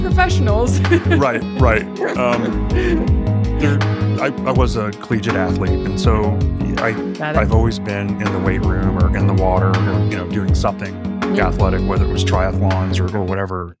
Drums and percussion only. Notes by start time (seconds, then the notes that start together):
0.11 kick, closed hi-hat, high conga
0.31 closed hi-hat, high conga
0.48 kick, closed hi-hat
0.68 closed hi-hat, high conga
0.85 clap, closed hi-hat, high conga
1.05 closed hi-hat, high conga
1.22 closed hi-hat
1.42 closed hi-hat, high conga
1.59 kick, closed hi-hat, high conga
1.79 closed hi-hat, high conga
1.96 closed hi-hat
2.16 closed hi-hat, high conga
2.33 clap, closed hi-hat, high conga
2.52 closed hi-hat, high conga
2.70 kick, closed hi-hat
2.90 closed hi-hat, high conga
3.07 kick, closed hi-hat, high conga
3.27 closed hi-hat, high conga
3.44 closed hi-hat
3.64 closed hi-hat, high conga
3.81 clap, closed hi-hat, high conga
4.01 closed hi-hat, high conga
4.18 closed hi-hat
4.38 closed hi-hat, high conga
4.55 kick, closed hi-hat, high conga
4.75 closed hi-hat, high conga
4.93 closed hi-hat
5.12 closed hi-hat, high conga
5.30 clap, closed hi-hat, high conga
5.49 closed hi-hat, high conga
5.67 kick, closed hi-hat
5.87 closed hi-hat, high conga
6.04 kick, closed hi-hat, high conga
6.23 closed hi-hat, high conga
6.41 kick, closed hi-hat
6.61 closed hi-hat, high conga
6.78 clap, closed hi-hat, high conga
6.97 closed hi-hat, high conga
7.15 closed hi-hat
7.34 closed hi-hat, high conga
7.52 kick, closed hi-hat, high conga
7.72 closed hi-hat, high conga
7.89 closed hi-hat
8.09 closed hi-hat, high conga
8.26 clap, closed hi-hat, high conga
8.46 closed hi-hat, high conga
8.63 kick, closed hi-hat
8.83 closed hi-hat, high conga
9.00 kick, closed hi-hat, high conga
9.20 closed hi-hat, high conga
9.38 closed hi-hat
9.57 closed hi-hat, high conga
9.74 clap, closed hi-hat, high conga
9.94 closed hi-hat, high conga
10.12 closed hi-hat
10.31 closed hi-hat, high conga
10.48 kick, closed hi-hat, high conga
10.68 closed hi-hat, high conga
10.85 closed hi-hat
11.05 closed hi-hat, high conga
11.23 clap, closed hi-hat, high conga
11.42 closed hi-hat, high conga
11.60 kick, closed hi-hat
11.79 closed hi-hat, high conga
11.96 kick, closed hi-hat, high conga
12.16 closed hi-hat, high conga
12.34 kick, closed hi-hat
12.53 closed hi-hat, high conga
12.71 clap, closed hi-hat, high conga
12.90 closed hi-hat, high conga
13.08 closed hi-hat
13.28 closed hi-hat, high conga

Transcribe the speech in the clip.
To be professionals, right? Right. Um, there, I, I was a collegiate athlete, and so I I've always been in the weight room or in the water or you know doing something mm. athletic, whether it was triathlons or, or whatever.